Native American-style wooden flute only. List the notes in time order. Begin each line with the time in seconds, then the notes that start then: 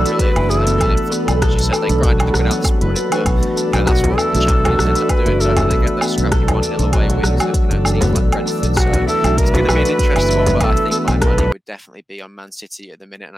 Already playing: A4
0.19 B4
0.50 G#4
0.62 A4
3.87 F#4
4.17 A4
5.10 B4
5.40 A4
8.77 F#4
9.08 A4
9.38 A#4
9.53 B4
10.61 A4 B4
10.91 A4
11.21 B4